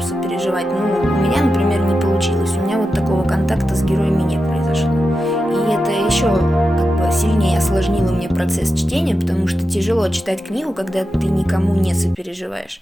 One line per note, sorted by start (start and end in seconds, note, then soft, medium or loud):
0.00 3.25 F3 medium
0.00 5.29 C4 medium
0.00 0.23 F4 medium
0.00 8.30 G4 medium
0.29 3.25 G#4 medium
1.03 1.32 D#2 medium
1.35 2.59 F2 medium
2.93 3.21 D#2 medium
3.24 3.53 D#2 medium
3.24 8.30 D#3 medium
3.56 3.84 C2 medium
3.64 10.34 A#3 medium
3.87 5.11 D#2 medium
4.69 10.34 F4 medium
6.09 6.37 C2 medium
6.40 7.67 D#2 medium
7.67 7.85 C2 medium
7.85 7.97 A#1 medium
7.99 8.14 A#1 medium
8.30 8.58 F2 loud
8.30 12.15 F3 medium
8.60 8.90 D#2 medium
8.60 12.15 G4 medium
8.72 12.15 C4 medium
8.93 10.17 F2 medium
10.23 12.15 G#4 medium
11.14 11.42 D#2 loud
11.46 12.15 F2 medium